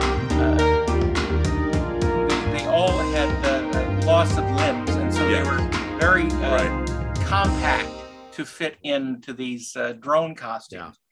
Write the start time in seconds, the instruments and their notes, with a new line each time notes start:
Already playing: fm bass C2, supersaw synth D#3 A#4 C5 G5, analog polysynth G3 A#3 C4 D#4, horn section G3 G4
0.02 snare, clap, closed hi-hat
0.16 fm bass C3
0.30 fm bass D#2, analog polysynth G3 A#3 D4 D#4, supersaw synth A#4 D5, closed hi-hat
0.59 horn section A#3 A#4, closed hi-hat
0.87 fm bass D#2, analog polysynth G3 A#3 D4 F4, horn section G3 G4, closed hi-hat
1.01 kick
1.16 snare, clap, closed hi-hat
1.30 fm bass D#2
1.44 analog polysynth G3 A#3 D4 D#4, horn section D#4 D#5, kick, closed hi-hat
1.73 fm bass A#1, analog polysynth G#3 A#3 D4 F4, supersaw synth F4 G#5, kick, closed hi-hat
2.02 horn section A#3 A#4, kick, closed hi-hat
2.16 fm bass A#1
2.30 snare, clap, closed hi-hat
2.45 fm bass A#2
2.59 closed hi-hat
2.87 fm bass C2, analog polysynth A#3 C4 D#4, horn section C4 C5, supersaw synth D#4 A#4 C5 G5, kick, closed hi-hat, crash
3.16 horn section A#3 A#4, closed hi-hat
3.30 analog polysynth A#3 C4 D#4, kick
3.45 snare, clap, closed hi-hat
3.73 fm bass C2, horn section F3 F4, kick, closed hi-hat
3.87 fm bass G2
4.02 closed hi-hat
4.30 horn section G3 G4, kick, closed hi-hat
4.59 snare, clap, closed hi-hat
4.87 fm bass F2, analog polysynth G#3 D#4 F4, supersaw synth G#4 F5, closed hi-hat
5.16 horn section A#3 A#4, closed hi-hat
5.44 analog polysynth G#3 D#4 F4, horn section G#3 G#4, closed hi-hat
5.59 kick
5.73 snare, clap, closed hi-hat
6.01 fm bass F2, horn section F3 F4, analog polysynth G#3 D#4 F4, kick, closed hi-hat
6.16 fm bass C2
6.30 closed hi-hat, high tom
6.58 horn section C4 C5, closed hi-hat, mid tom
6.87 closed hi-hat, mid tom
7.02 mid tom
7.16 closed hi-hat, floor tom
7.30 floor tom
7.44 fm bass C2, analog polysynth A#3 C4 D#4, supersaw synth C4 G4 A#4 D#5, horn section C4, kick, crash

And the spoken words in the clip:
uh, they they all had uh, loss of limbs, and so they were very uh, Right. compact to fit into these uh, drone costumes,